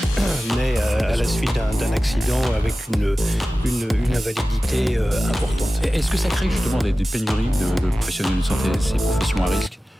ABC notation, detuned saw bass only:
X:1
M:4/4
L:1/16
Q:"Swing 16ths" 1/4=124
K:Aphr
V:1 name="Detuned saw bass" clef=bass
A,,,2 z4 C,,3 A,,, A,,,4 A,,,2- | A,,, A,,, A,,,2 C,,2 z4 A,,,4 z2 | A,,,2 z4 C,,3 A,,, A,,,4 A,,,2- | A,,, A,,, A,,,2 C,,2 B,,,3 z4 G,,,3 |
A,,,2 z4 C,,3 A,,, A,,,4 A,,,2 |]